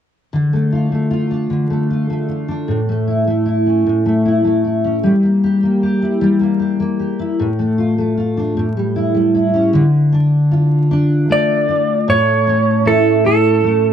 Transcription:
0.33 1.49 D3 soft
0.53 0.91 A3 soft
0.72 1.09 F4 soft
0.92 1.70 A3 soft
1.11 1.89 F4 soft
1.31 2.47 D4 soft
1.50 2.76 D3 medium
1.70 2.09 A3 soft
1.90 2.27 F4 soft
2.10 2.88 A3 soft
2.28 2.76 F4 soft
2.48 2.76 D4 soft
2.68 3.85 A2 medium
2.89 3.26 A3 soft
3.08 3.45 E4 soft
3.27 4.04 A3 soft
3.46 4.25 E4 soft
3.66 4.83 C#4 soft
3.86 5.12 A2 medium
4.06 4.43 A3 soft
4.25 4.64 E4 soft
4.45 5.11 A3 soft
4.64 5.26 E4 soft
4.84 5.12 C#4 soft
5.03 6.20 G3 medium
5.23 5.62 A#3 soft
5.44 5.82 G4 soft
5.63 6.39 A#3 soft
5.83 6.58 G4 soft
6.02 7.18 E4 soft
6.21 7.47 G3 medium
6.41 6.79 A#3 soft
6.60 6.98 G4 soft
6.80 7.46 A#3 soft
6.99 7.46 G4 soft
7.19 7.47 E4 soft
7.39 8.56 A2 medium
7.59 7.98 A3 soft
7.78 8.16 F4 soft
7.98 8.77 A3 soft
8.17 8.64 F4 soft
8.37 8.64 D4 soft
8.57 9.82 A2 medium
8.77 9.13 G3 soft
8.96 9.33 E4 soft
9.14 9.81 G3 soft
9.34 9.81 E4 soft
9.54 9.81 C#4 soft
9.73 12.08 D3 medium
10.13 10.90 D4 soft
10.51 11.67 F4 soft
10.91 12.16 D4 soft
11.29 13.64 A3 soft
11.29 12.09 D5 medium
11.69 12.16 F4 soft
12.08 13.92 A2 medium
12.08 12.89 C#5 medium
12.47 13.24 C#4 soft
12.85 13.92 E4 medium
12.85 13.25 A4 medium
13.25 13.92 C#4 soft
13.25 13.92 A4 medium
13.64 13.92 A3 soft

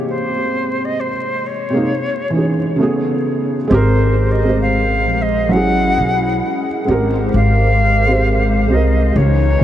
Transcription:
0.00 1.07 C3 medium
0.00 1.08 G#3 medium
0.00 1.10 A#3 medium
0.00 1.11 G4 medium
0.09 0.86 C5 medium
0.84 1.01 D#5 medium
1.00 1.48 C5 medium
1.46 2.81 C#5 medium
1.70 1.87 C3 medium
1.70 1.88 G#3 medium
1.75 1.89 A#3 medium
1.75 1.90 D#4 medium
2.30 2.77 E3 medium
2.30 2.78 C#4 soft
2.35 2.79 D#4 medium
2.35 2.81 G#4 medium
2.76 3.56 C#3 medium
2.76 3.57 A3 medium
2.81 3.58 B3 medium
2.81 3.59 G#4 loud
3.68 5.07 G#1 loud
3.68 4.24 G#3 loud
3.68 5.50 G#3 medium
3.68 4.25 C4 loud
3.68 5.50 G4 medium
3.68 5.50 A#4 medium
3.68 5.50 C5 medium
3.72 4.26 G4 loud
3.72 4.27 A#4 loud
3.72 4.33 C5 medium
4.31 4.61 D#5 medium
4.42 5.50 G#3 medium
4.42 5.51 C4 medium
4.47 5.52 G4 medium
4.47 5.54 C5 medium
4.61 5.23 F5 medium
5.07 5.52 A#1 medium
5.22 5.53 D#5 medium
5.49 5.94 G#1 loud
5.49 6.65 F#3 medium
5.49 6.66 C#4 medium
5.49 6.86 C#4 medium
5.49 6.86 E4 medium
5.49 6.86 G#4 medium
5.49 6.88 F#5 loud
5.53 6.67 E4 medium
5.53 6.68 G#4 medium
5.98 6.40 B1 medium
6.85 7.30 G#1 medium
6.85 7.77 G#3 medium
6.85 9.13 G#3 medium
6.85 7.78 C4 medium
6.85 9.13 G4 medium
6.85 9.13 A#4 medium
6.85 9.13 C5 medium
6.89 7.79 G4 medium
6.89 7.80 A#4 medium
7.34 8.70 G#1 medium
7.34 8.73 F5 loud
8.06 8.57 G#3 medium
8.06 8.59 C4 medium
8.10 8.60 G4 medium
8.10 8.61 C5 medium
8.67 9.12 C2 medium
8.67 9.14 G#3 medium
8.67 9.15 C4 medium
8.71 9.16 G4 medium
8.71 9.17 A#4 medium
8.71 9.18 D#5 medium
9.15 9.58 C#2 medium
9.15 9.64 C#3 medium
9.15 9.64 E3 medium
9.15 9.64 C#4 medium
9.15 9.64 D#4 medium
9.15 9.64 C#5 medium
9.59 9.64 E3 medium

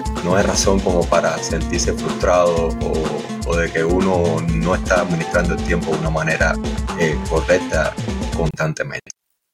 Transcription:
0.00 8.28 C3 medium
0.00 0.60 A3 medium
0.00 0.63 A4 medium
0.06 0.15 A3 medium
0.06 kick medium
0.06 shaker medium
0.16 snare loud
0.16 clap loud
0.16 closed hi-hat medium
0.16 shaker soft
0.30 0.37 A2 medium
0.30 shaker soft
0.40 0.49 C2 medium
0.40 0.52 G3 loud
0.40 snare loud
0.40 closed hi-hat medium
0.47 snare medium
0.47 closed hi-hat medium
0.54 0.61 A1 loud
0.54 snare medium
0.54 closed hi-hat medium
0.54 shaker medium
0.59 snare medium
0.59 closed hi-hat medium
0.64 0.80 A#1 loud
0.64 0.77 A#3 loud
0.64 4.45 F4 medium
0.64 kick loud
0.64 closed hi-hat medium
0.64 shaker soft
0.78 snare medium
0.78 shaker soft
0.89 0.97 A#1 loud
0.89 1.00 A#3 medium
0.89 closed hi-hat medium
1.02 1.09 A#1 loud
1.02 snare soft
1.02 shaker medium
1.13 1.24 A3 medium
1.13 snare loud
1.13 clap loud
1.13 closed hi-hat loud
1.13 shaker medium
1.26 snare soft
1.26 shaker soft
1.37 1.49 A#4 medium
1.37 snare soft
1.37 closed hi-hat medium
1.50 1.60 A#1 medium
1.50 1.60 A#3 loud
1.50 shaker medium
1.61 2.08 A#3 loud
1.61 kick loud
1.61 closed hi-hat medium
1.61 shaker medium
1.74 1.81 A#1 medium
1.74 snare medium
1.74 shaker soft
1.85 kick loud
1.85 closed hi-hat medium
1.98 snare soft
1.98 shaker medium
2.09 2.20 A3 medium
2.09 snare loud
2.09 clap loud
2.09 closed hi-hat medium
2.09 shaker soft
2.22 kick medium
2.22 shaker soft
2.33 closed hi-hat medium
2.46 snare soft
2.46 shaker medium
2.56 2.73 A#1 loud
2.56 2.93 A#3 loud
2.56 kick loud
2.56 closed hi-hat medium
2.56 shaker soft
2.70 shaker soft
2.81 2.89 A#1 loud
2.81 kick loud
2.81 closed hi-hat medium
2.94 3.00 A#1 loud
2.94 3.03 A#3 medium
2.94 snare medium
2.94 shaker medium
3.05 3.16 A3 medium
3.05 snare loud
3.05 clap loud
3.05 closed hi-hat medium
3.05 shaker medium
3.18 snare medium
3.18 shaker soft
3.29 3.40 A3 loud
3.29 closed hi-hat medium
3.42 3.56 A#1 medium
3.42 shaker medium
3.52 kick loud
3.52 closed hi-hat medium
3.52 shaker medium
3.66 snare soft
3.66 shaker soft
3.77 3.83 D4 loud
3.77 closed hi-hat medium
3.89 3.99 A#3 medium
3.89 kick medium
3.89 shaker medium
4.00 snare loud
4.00 clap loud
4.00 closed hi-hat medium
4.00 shaker soft
4.14 4.26 F2 medium
4.14 shaker soft
4.24 4.41 A#2 medium
4.24 4.35 A3 loud
4.24 snare soft
4.24 closed hi-hat medium
4.38 shaker medium
4.48 4.64 A1 loud
4.48 8.29 A3 medium
4.48 4.61 A3 loud
4.48 6.39 G4 medium
4.48 kick loud
4.48 closed hi-hat medium
4.48 shaker soft
4.61 snare medium
4.61 shaker soft
4.73 4.81 A1 loud
4.73 4.83 A3 medium
4.73 closed hi-hat medium
4.86 4.93 A1 loud
4.86 snare soft
4.86 shaker medium
4.97 5.07 G3 medium
4.97 snare loud
4.97 clap loud
4.97 closed hi-hat medium
4.97 shaker medium
5.09 snare soft
5.09 shaker soft
5.20 5.33 A4 medium
5.20 snare soft
5.20 closed hi-hat medium
5.33 5.44 A1 medium
5.33 5.43 A3 loud
5.33 shaker medium
5.44 5.55 A1 soft
5.44 5.91 A3 loud
5.44 kick loud
5.44 closed hi-hat medium
5.44 shaker medium
5.58 5.65 A1 medium
5.58 snare soft
5.58 shaker soft
5.68 kick loud
5.68 closed hi-hat medium
5.82 snare soft
5.82 shaker medium
5.92 6.03 G3 medium
5.92 snare loud
5.92 clap loud
5.92 closed hi-hat medium
5.92 shaker soft
6.05 kick loud
6.05 shaker soft
6.17 closed hi-hat medium
6.30 snare soft
6.30 shaker medium
6.40 6.56 A1 loud
6.40 6.76 A3 loud
6.40 8.31 A4 medium
6.40 kick loud
6.40 closed hi-hat medium
6.40 noise sweep medium
6.40 shaker medium
6.54 shaker soft
6.64 6.73 A1 loud
6.64 snare loud
6.64 closed hi-hat medium
6.77 6.85 A1 medium
6.77 6.87 A3 medium
6.77 kick medium
6.77 shaker medium
6.89 6.99 G3 medium
6.89 clap loud
6.89 closed hi-hat medium
6.89 shaker medium
7.02 snare loud
7.02 closed hi-hat medium
7.02 shaker soft
7.12 7.23 G3 loud
7.12 kick medium
7.25 7.40 A1 medium
7.25 closed hi-hat medium
7.25 shaker medium
7.36 kick loud
7.36 closed hi-hat medium
7.36 shaker medium
7.49 snare soft
7.49 shaker soft
7.60 7.67 C4 loud
7.60 closed hi-hat medium
7.74 7.83 A3 medium
7.74 kick medium
7.74 shaker medium
7.84 clap loud
7.84 closed hi-hat medium
7.84 shaker soft
7.97 8.05 A2 medium
7.97 snare soft
7.97 shaker soft
8.08 8.17 C2 medium
8.08 8.19 G3 loud
8.08 snare loud
8.08 closed hi-hat medium
8.21 8.29 A1 loud
8.21 snare loud
8.21 closed hi-hat medium
8.21 shaker medium
8.32 8.49 A#1 loud
8.32 8.49 C3 medium
8.32 8.45 A#3 loud
8.32 8.49 F4 medium
8.32 kick loud
8.32 closed hi-hat loud
8.32 shaker medium
8.45 snare medium
8.45 shaker soft

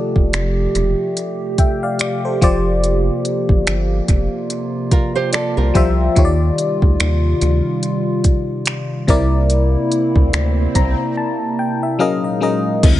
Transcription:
0.00 11.96 C3 medium
0.00 0.62 F3 medium
0.00 2.39 A3 medium
0.00 0.62 F4 medium
0.00 0.63 G4 medium
0.00 4.04 G4 medium
0.00 0.63 A4 medium
0.00 0.63 D5 medium
0.16 0.30 E1 medium
0.16 kick medium
0.33 0.67 F1 loud
0.33 finger snap loud
0.33 closed hi-hat medium
0.75 0.95 E1 medium
0.75 closed hi-hat medium
1.17 closed hi-hat medium
1.58 1.82 E5 medium
1.58 1.81 G5 medium
1.58 kick medium
1.58 closed hi-hat medium
1.83 1.99 D5 medium
1.83 1.99 F5 medium
1.99 2.23 D5 medium
1.99 finger snap loud
1.99 closed hi-hat medium
2.25 2.64 A4 soft
2.25 2.42 C5 medium
2.41 3.10 F1 medium
2.41 3.76 F3 medium
2.41 6.13 A#3 medium
2.41 3.76 F4 medium
2.41 3.77 G4 medium
2.41 3.77 C5 medium
2.41 3.77 D5 loud
2.41 kick loud
2.41 closed hi-hat medium
2.84 closed hi-hat medium
3.25 closed hi-hat medium
3.49 3.63 G1 medium
3.49 kick medium
3.67 4.01 G1 loud
3.67 finger snap loud
3.67 closed hi-hat medium
4.08 4.28 F1 medium
4.08 9.04 F4 medium
4.08 kick medium
4.08 closed hi-hat medium
4.50 closed hi-hat medium
4.91 5.15 F4 medium
4.91 5.15 A#4 medium
4.91 kick medium
4.91 closed hi-hat medium
5.16 5.33 G4 medium
5.16 5.32 C5 medium
5.33 5.56 A4 medium
5.33 5.56 D5 medium
5.33 5.72 D5 medium
5.33 finger snap loud
5.33 closed hi-hat medium
5.57 5.72 C2 medium
5.57 6.14 F4 medium
5.57 6.13 A#4 medium
5.74 6.09 C2 medium
5.74 6.04 F3 medium
5.74 6.04 F4 medium
5.74 6.05 G4 medium
5.74 6.05 C5 medium
5.74 6.05 E5 loud
5.74 6.14 G5 medium
5.74 kick medium
5.74 closed hi-hat medium
6.15 6.51 D#2 loud
6.15 7.28 D#3 medium
6.15 9.05 G3 medium
6.15 7.29 D#4 medium
6.15 7.29 F4 medium
6.15 7.29 G4 medium
6.15 6.25 C#5 medium
6.15 kick loud
6.15 closed hi-hat medium
6.15 swell medium
6.25 7.33 D5 loud
6.58 closed hi-hat medium
6.82 6.97 D2 medium
6.82 kick medium
7.00 7.34 D#2 loud
7.00 finger snap loud
7.00 closed hi-hat medium
7.41 7.62 D2 medium
7.41 closed hi-hat medium
7.83 closed hi-hat medium
8.24 kick loud
8.24 closed hi-hat medium
8.66 finger snap loud
8.66 closed hi-hat medium
9.07 9.76 C2 loud
9.07 10.42 C3 medium
9.07 11.97 A#3 medium
9.07 10.43 C4 medium
9.07 11.97 E4 medium
9.07 10.43 E4 medium
9.07 10.43 A#4 medium
9.07 10.44 D5 loud
9.07 kick loud
9.07 closed hi-hat medium
9.50 closed hi-hat medium
9.92 closed hi-hat medium
10.16 10.30 D2 loud
10.16 kick medium
10.33 10.67 D2 loud
10.33 finger snap loud
10.33 closed hi-hat medium
10.75 10.95 C2 loud
10.75 11.14 A#5 medium
10.75 kick medium
10.75 closed hi-hat medium
11.17 11.56 A5 medium
11.59 11.81 G5 medium
11.83 11.99 E5 medium
11.99 12.82 A#2 medium
11.99 12.34 F#3 medium
11.99 12.82 G#3 medium
11.99 12.34 C#4 medium
11.99 12.82 D#4 medium
11.99 12.35 G#4 medium
11.99 12.35 A#4 medium
11.99 12.23 D#5 loud
11.99 12.22 F5 medium
12.24 12.42 D#5 medium
12.41 12.71 F#3 medium
12.41 12.71 C#4 medium
12.41 12.71 G#4 medium
12.41 12.72 A#4 medium
12.41 12.72 D#5 medium
12.83 13.00 D2 loud
12.83 13.00 C3 medium
12.83 13.00 D3 medium
12.83 13.00 G3 medium
12.83 13.00 C4 medium
12.83 13.00 E4 medium
12.83 13.00 E5 medium
12.83 kick loud
12.83 closed hi-hat medium
12.83 crash loud

